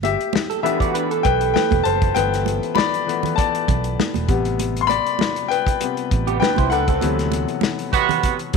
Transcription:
0.00 0.15 G1 loud
0.00 0.62 E5 medium
0.00 muted conga medium
0.05 0.61 G4 medium
0.05 closed hi-hat medium
0.20 closed hi-hat soft
0.33 snare loud
0.33 high conga medium
0.50 0.63 A4 medium
0.50 closed hi-hat medium
0.63 1.05 E3 medium
0.63 1.05 A3 soft
0.63 1.05 B3 medium
0.63 0.80 D4 medium
0.63 1.21 G4 medium
0.63 0.79 B4 medium
0.63 1.20 E5 medium
0.63 closed hi-hat medium
0.80 0.94 F#4 medium
0.80 0.94 D5 medium
0.80 kick medium
0.80 closed hi-hat medium
0.94 1.10 D4 medium
0.94 1.10 B4 medium
0.94 closed hi-hat medium
1.11 1.98 A4 medium
1.11 closed hi-hat soft
1.23 1.52 B1 medium
1.23 1.53 B4 medium
1.23 1.52 G5 loud
1.23 kick medium
1.23 closed hi-hat medium
1.41 closed hi-hat medium
1.54 1.83 B4 medium
1.54 1.86 G5 medium
1.54 snare loud
1.54 high conga medium
1.71 1.84 E1 medium
1.71 kick loud
1.71 closed hi-hat soft
1.71 high conga medium
1.84 2.13 F#1 medium
1.84 2.14 C5 medium
1.84 2.16 A5 medium
1.84 closed hi-hat medium
2.02 kick loud
2.02 closed hi-hat medium
2.15 2.58 G1 loud
2.15 2.43 E3 soft
2.15 2.43 A3 soft
2.15 2.43 B3 medium
2.15 2.73 B4 medium
2.15 2.78 G5 loud
2.15 closed hi-hat loud
2.15 muted conga soft
2.33 snare soft
2.33 closed hi-hat medium
2.46 closed hi-hat medium
2.46 muted conga medium
2.63 closed hi-hat soft
2.75 3.33 D5 medium
2.75 3.38 B5 loud
2.75 snare loud
2.75 high conga medium
2.94 closed hi-hat soft
3.06 4.24 E3 medium
3.06 4.25 A3 soft
3.06 4.25 B3 medium
3.06 closed hi-hat medium
3.23 closed hi-hat medium
3.23 low conga medium
3.36 4.25 D5 medium
3.36 4.24 A5 medium
3.36 kick medium
3.36 closed hi-hat loud
3.36 muted conga soft
3.55 closed hi-hat medium
3.68 3.96 B1 medium
3.68 kick medium
3.68 closed hi-hat medium
3.68 low conga medium
3.84 closed hi-hat medium
4.00 snare loud
4.00 high conga medium
4.14 4.28 E1 medium
4.14 closed hi-hat soft
4.14 high conga medium
4.28 4.98 A1 medium
4.28 4.70 C3 medium
4.28 4.70 G3 medium
4.28 4.70 B3 medium
4.28 kick loud
4.28 closed hi-hat medium
4.45 closed hi-hat medium
4.59 closed hi-hat loud
4.59 muted conga soft
4.76 closed hi-hat medium
4.81 4.88 C6 medium
4.87 5.46 D5 medium
4.87 5.51 B5 loud
4.87 closed hi-hat medium
4.87 muted conga medium
5.06 closed hi-hat soft
5.19 snare loud
5.19 high conga medium
5.36 closed hi-hat medium
5.48 6.37 B4 medium
5.48 6.38 G5 loud
5.48 closed hi-hat medium
5.67 kick loud
5.67 closed hi-hat medium
5.80 6.08 C3 soft
5.80 6.08 G3 soft
5.80 6.08 B3 medium
5.80 closed hi-hat loud
5.80 muted conga soft
5.97 closed hi-hat medium
6.11 6.39 A1 medium
6.11 kick medium
6.11 closed hi-hat medium
6.27 6.41 B3 medium
6.27 6.40 G4 medium
6.27 closed hi-hat soft
6.40 6.57 D4 medium
6.40 6.57 B4 medium
6.40 6.70 B4 medium
6.40 6.72 G5 medium
6.40 snare loud
6.40 high conga medium
6.56 6.72 C2 medium
6.56 6.71 E4 medium
6.56 6.71 C5 medium
6.56 kick loud
6.56 closed hi-hat soft
6.56 high conga medium
6.70 6.99 C#2 medium
6.70 6.88 D4 medium
6.70 7.89 A4 medium
6.70 6.87 B4 medium
6.70 7.88 F#5 loud
6.70 closed hi-hat medium
6.88 7.17 C4 medium
6.88 7.17 A4 medium
6.88 kick loud
6.88 closed hi-hat medium
7.01 7.44 D2 loud
7.01 7.43 C3 medium
7.01 7.43 E3 medium
7.01 7.44 F#3 soft
7.01 7.44 B3 medium
7.01 closed hi-hat medium
7.01 muted conga soft
7.19 snare soft
7.19 closed hi-hat medium
7.32 closed hi-hat medium
7.32 muted conga medium
7.48 closed hi-hat soft
7.61 snare loud
7.61 high conga medium
7.79 closed hi-hat medium
7.93 8.37 C3 medium
7.93 8.37 B3 medium
7.93 8.37 F#4 medium
7.93 kick medium
7.93 closed hi-hat medium
8.09 closed hi-hat medium
8.09 low conga medium
8.23 kick medium
8.23 closed hi-hat medium
8.23 muted conga soft
8.39 closed hi-hat soft
8.53 8.57 C3 medium
8.53 closed hi-hat medium

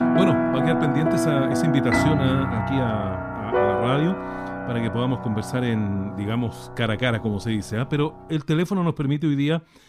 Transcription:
0.00 1.90 B1 medium
0.00 0.60 B3 medium
0.00 0.15 E4 medium
0.00 1.89 G5 medium
0.00 1.93 G6 loud
0.15 0.86 E4 medium
0.60 1.34 B3 medium
1.06 1.78 E4 medium
1.52 1.94 B3 medium
1.92 5.14 B1 medium
1.92 5.14 F#2 medium
1.92 5.13 B6 medium
3.52 6.73 F#4 medium
3.52 6.75 B4 medium
3.52 6.77 D5 medium

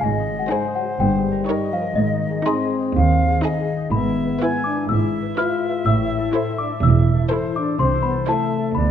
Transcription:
0.00 0.41 G#1 medium
0.00 0.41 G#2 medium
0.00 1.02 G#2 soft
0.00 1.02 G#3 soft
0.00 0.36 G#3 medium
0.00 0.35 G#4 soft
0.00 0.53 D#5 medium
0.00 0.36 G#5 medium
0.20 1.15 D#4 soft
0.36 0.82 G#4 soft
0.36 0.51 F#5 medium
0.40 0.52 F#3 medium
0.50 0.62 G#3 medium
0.50 0.88 D#4 medium
0.50 0.88 G#4 soft
0.50 0.87 C5 medium
0.50 1.48 C5 medium
0.50 1.02 C5 soft
0.50 0.74 G#5 medium
0.68 1.63 D#5 soft
0.75 0.87 F#3 medium
0.75 0.98 F#5 medium
0.84 1.02 G#4 soft
0.99 1.38 G1 medium
0.99 1.38 G2 medium
0.99 1.99 G2 medium
0.99 1.72 G3 medium
0.99 1.69 G5 medium
1.16 2.13 D#4 soft
1.32 1.80 A#4 soft
1.48 1.85 D#4 medium
1.48 1.84 A#4 medium
1.48 1.84 C#5 medium
1.48 1.99 C#5 soft
1.48 2.65 D#5 medium
1.65 2.46 D#5 soft
1.73 1.97 F3 medium
1.73 1.96 F5 medium
1.81 1.99 A#4 soft
1.96 2.36 G#1 medium
1.96 2.36 G#2 medium
1.96 3.92 G#2 medium
1.96 2.45 D#3 medium
1.96 2.42 D#5 medium
2.14 2.79 D#4 soft
2.30 2.63 G#4 soft
2.46 3.67 C4 medium
2.46 2.83 D#4 medium
2.46 2.83 G#4 soft
2.46 2.82 D#5 medium
2.46 3.43 D#5 soft
2.46 3.63 C6 medium
2.64 3.27 G#4 soft
2.80 3.11 D#4 soft
2.95 3.33 D#2 medium
2.95 3.94 D#3 soft
2.95 3.41 F5 medium
3.12 3.76 D#4 soft
3.28 3.59 G#4 soft
3.44 3.80 D#4 medium
3.44 3.80 G#4 medium
3.44 3.79 D#5 medium
3.44 3.94 D#5 medium
3.44 3.91 D#5 medium
3.60 5.87 G#4 soft
3.77 3.94 D#4 soft
3.92 4.30 G#1 medium
3.92 4.30 G#2 medium
3.92 4.88 G#2 medium
3.92 4.61 B3 medium
3.92 4.44 E5 medium
3.92 4.60 B5 medium
4.08 4.39 E4 soft
4.24 4.72 B4 soft
4.40 5.04 E4 soft
4.40 4.77 E4 medium
4.40 4.76 B4 medium
4.40 4.89 G#5 medium
4.57 5.52 E5 soft
4.64 4.89 D4 medium
4.64 4.87 D6 medium
4.73 5.20 B4 soft
4.89 5.27 G#1 medium
4.89 5.87 G#2 medium
4.89 5.27 G#2 medium
4.89 5.37 E4 medium
4.89 7.27 E5 medium
4.89 5.34 E6 medium
5.05 5.36 E4 soft
5.21 5.68 B4 soft
5.37 6.01 E4 soft
5.37 5.73 E4 medium
5.37 5.85 F4 medium
5.37 5.73 B4 medium
5.37 5.82 F6 medium
5.54 6.49 E5 soft
5.69 5.87 B4 soft
5.86 6.24 A1 medium
5.86 7.81 A2 medium
5.86 6.24 A2 medium
5.86 6.58 E4 medium
5.86 6.54 E6 medium
6.02 6.97 E4 soft
6.18 6.65 A4 soft
6.33 6.70 E4 medium
6.33 6.69 A4 medium
6.33 7.29 C5 medium
6.33 6.70 C5 medium
6.50 7.45 E5 soft
6.58 6.69 D4 medium
6.58 6.81 D6 medium
6.66 7.13 A4 soft
6.82 7.20 E1 medium
6.82 7.21 E2 medium
6.82 7.81 E3 soft
6.82 7.53 E4 medium
6.82 7.51 E6 medium
6.98 7.93 E4 soft
7.14 7.61 A4 soft
7.30 7.67 E4 medium
7.30 7.66 A4 medium
7.30 8.26 C5 soft
7.30 7.66 C5 medium
7.30 7.78 C5 medium
7.46 8.42 E5 soft
7.56 7.79 D4 medium
7.56 7.78 D6 medium
7.62 8.09 A4 soft
7.78 8.17 C2 medium
7.78 8.78 C3 medium
7.78 8.17 C3 medium
7.78 7.90 C4 medium
7.78 8.28 C5 medium
7.78 8.01 C6 medium
7.94 8.77 E4 soft
8.02 8.13 B3 medium
8.02 8.25 B5 medium
8.10 8.58 A4 soft
8.27 8.75 A3 medium
8.27 8.63 E4 medium
8.27 8.64 A4 soft
8.27 8.63 C5 medium
8.27 8.78 C5 soft
8.27 8.75 E5 medium
8.27 8.73 A5 medium
8.43 8.77 E5 soft
8.59 8.91 A4 soft
8.75 8.91 D2 medium
8.75 8.91 D3 soft
8.75 8.91 B3 medium
8.75 8.91 D5 medium
8.75 8.91 B5 medium

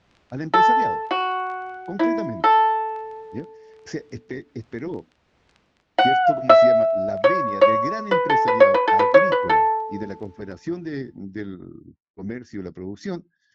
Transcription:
0.54 1.04 A4 medium
1.11 1.95 F#4 soft
1.99 2.39 E4 soft
2.44 4.48 A4 medium
5.98 6.30 F#5 medium
6.30 6.48 E5 medium
6.49 7.20 E5 medium
7.24 7.60 C#5 medium
7.61 8.08 C#5 medium
8.11 8.29 B4 medium
8.30 8.46 A4 soft
8.48 8.60 B4 medium
8.60 8.74 C#5 medium
8.74 8.87 B4 medium
8.88 8.99 A4 medium
8.99 9.14 B4 medium
9.14 9.30 C#5 medium
9.32 9.49 B4 medium
9.49 11.86 A4 medium

